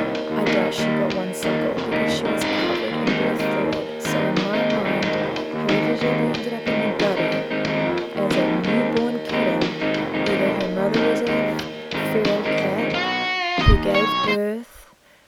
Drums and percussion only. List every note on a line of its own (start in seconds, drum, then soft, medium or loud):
0.15 ride medium
0.47 snare loud
0.47 ride medium
0.78 kick medium
0.78 ride medium
1.10 kick loud
1.10 ride medium
1.42 kick medium
1.42 ride medium
1.77 snare medium
1.93 high tom medium
2.09 mid tom medium
2.25 floor tom medium
2.41 kick loud
2.41 ride medium
2.41 crash medium
2.75 ride medium
3.07 snare loud
3.07 ride medium
3.40 kick medium
3.40 ride medium
3.73 kick loud
3.73 ride medium
4.05 kick medium
4.05 ride medium
4.36 snare loud
4.36 ride loud
4.54 snare soft
4.70 ride medium
5.02 kick loud
5.02 ride loud
5.36 ride medium
5.69 snare loud
5.69 ride medium
6.01 kick medium
6.01 ride medium
6.34 kick medium
6.34 ride medium
6.67 kick medium
6.67 ride medium
6.99 snare loud
6.99 ride loud
7.32 ride medium
7.65 kick loud
7.65 ride medium
7.97 ride medium
8.30 snare loud
8.30 ride medium
8.64 kick medium
8.64 ride medium
8.97 kick loud
8.97 ride medium
9.29 kick medium
9.29 ride medium
9.61 snare loud
9.61 ride loud
9.78 snare soft
9.94 ride medium
10.26 kick loud
10.26 ride loud
10.60 ride medium
10.94 snare medium
10.94 ride medium
11.27 kick medium
11.27 ride medium
11.59 kick loud
11.59 ride medium
11.91 kick medium
11.91 ride medium
12.25 snare loud
12.25 ride loud
12.42 snare soft
12.58 ride medium
12.90 kick loud
12.90 open hi-hat medium
13.24 open hi-hat soft
13.57 snare medium
13.57 open hi-hat medium
13.90 open hi-hat soft
14.23 kick loud
14.23 open hi-hat medium